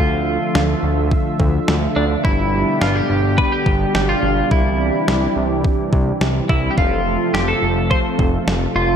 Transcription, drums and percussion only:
0.55 snare loud
1.11 kick medium
1.40 kick medium
1.68 snare loud
2.25 kick loud
2.82 snare loud
3.38 kick medium
3.66 kick medium
3.95 snare loud
4.51 kick loud
5.08 snare loud
5.65 kick medium
5.93 kick medium
6.21 snare loud
6.49 kick medium
6.78 kick loud
7.35 snare loud
7.91 kick medium
8.19 kick medium
8.48 snare loud

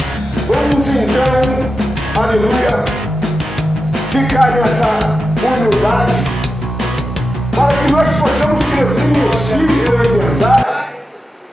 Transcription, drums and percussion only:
0.00 crash loud
0.36 snare loud
0.36 open hi-hat medium
0.54 kick medium
0.72 kick loud
0.72 open hi-hat medium
1.08 snare loud
1.08 open hi-hat medium
1.26 kick medium
1.43 kick loud
1.43 open hi-hat medium
1.79 snare medium
1.79 open hi-hat medium
1.97 kick medium
2.15 kick loud
2.15 open hi-hat medium
2.51 snare loud
2.51 open hi-hat medium
2.69 kick medium
2.87 kick loud
2.87 open hi-hat soft
3.23 snare loud
3.23 open hi-hat medium
3.40 kick medium
3.58 kick loud
3.58 open hi-hat medium
3.95 snare loud
3.95 open hi-hat soft
4.12 kick medium
4.30 kick loud
4.30 open hi-hat medium
4.65 snare loud
4.65 open hi-hat medium
4.83 kick medium
5.01 kick loud
5.01 open hi-hat medium
5.36 snare loud
5.36 open hi-hat medium
5.55 snare medium
5.71 kick loud
5.71 open hi-hat medium
6.07 snare medium
6.07 open hi-hat medium
6.26 kick medium
6.43 kick loud
6.43 open hi-hat medium
6.79 snare loud
6.79 open hi-hat medium
6.98 kick medium
7.16 kick loud
7.16 open hi-hat medium
7.53 snare loud
7.53 open hi-hat medium
7.70 kick medium
7.88 kick loud
7.88 open hi-hat medium
8.25 snare loud
8.25 open hi-hat medium
8.43 kick medium
8.61 kick loud
8.61 open hi-hat medium
8.97 snare loud
8.97 open hi-hat medium
9.14 kick medium
9.33 kick loud
9.33 open hi-hat medium
9.69 snare loud
9.69 open hi-hat medium
9.86 kick medium
10.04 kick loud
10.04 open hi-hat medium
10.40 snare loud
10.40 open hi-hat medium
10.58 kick medium

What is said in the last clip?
vamos então, aleluia, ficar nessa humildade, para que nós possamos crescer em espírito e em verdade.